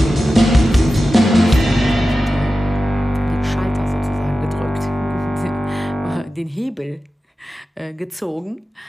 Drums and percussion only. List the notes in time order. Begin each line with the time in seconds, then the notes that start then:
0.16 closed hi-hat
0.35 snare, closed hi-hat
0.55 kick, closed hi-hat
0.74 kick, closed hi-hat
0.94 closed hi-hat
1.14 snare, closed hi-hat
1.34 snare
1.52 kick, crash